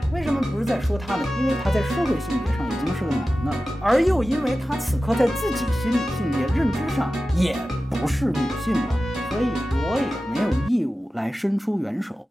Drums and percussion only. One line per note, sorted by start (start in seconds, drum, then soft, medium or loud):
0.02 kick medium
0.02 closed hi-hat medium
0.27 closed hi-hat medium
0.43 cross-stick loud
0.43 closed hi-hat medium
0.68 closed hi-hat loud
0.84 kick loud
0.84 closed hi-hat medium
1.08 closed hi-hat loud
1.24 cross-stick loud
1.24 closed hi-hat medium
1.49 closed hi-hat medium
1.65 kick loud
1.65 closed hi-hat soft
1.90 closed hi-hat medium
2.06 cross-stick loud
2.06 closed hi-hat medium
2.30 closed hi-hat medium
2.46 kick loud
2.46 closed hi-hat medium
2.71 closed hi-hat loud
2.87 cross-stick loud
2.87 closed hi-hat medium
3.11 closed hi-hat medium
3.27 kick loud
3.27 closed hi-hat medium
3.52 closed hi-hat medium
3.66 cross-stick loud
3.66 closed hi-hat medium
3.91 closed hi-hat loud
4.07 kick loud
4.07 closed hi-hat medium
4.31 closed hi-hat medium
4.47 cross-stick loud
4.47 closed hi-hat medium
4.72 closed hi-hat medium
4.87 kick loud
4.87 closed hi-hat medium
5.12 closed hi-hat medium
5.27 cross-stick loud
5.27 closed hi-hat medium
5.52 closed hi-hat medium
5.68 kick loud
5.68 closed hi-hat medium
5.92 closed hi-hat loud
6.08 cross-stick loud
6.08 closed hi-hat medium
6.32 cross-stick medium
6.32 closed hi-hat medium
6.48 kick loud
6.48 closed hi-hat medium
6.73 closed hi-hat loud
6.89 cross-stick loud
6.89 closed hi-hat medium
7.13 closed hi-hat loud
7.29 kick loud
7.29 closed hi-hat medium
7.54 closed hi-hat loud
7.70 cross-stick loud
7.70 closed hi-hat medium
7.94 closed hi-hat medium
8.10 kick loud
8.10 closed hi-hat medium
8.35 closed hi-hat medium
8.50 cross-stick loud
8.50 closed hi-hat medium
8.75 closed hi-hat medium
8.90 kick loud
8.90 closed hi-hat medium
9.14 closed hi-hat loud
9.31 cross-stick loud
9.31 closed hi-hat medium
9.55 closed hi-hat medium
9.71 kick medium
9.71 closed hi-hat medium
9.96 closed hi-hat loud
10.11 cross-stick loud
10.11 closed hi-hat medium
10.35 closed hi-hat medium
10.52 kick loud
10.52 closed hi-hat medium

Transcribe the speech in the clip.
为什么不是在说她呢？因为她在社会性别上已经是个男的了，而又因为她此刻在自己心理性别认知上也不是女性了。所以我也没有义务来伸出援手。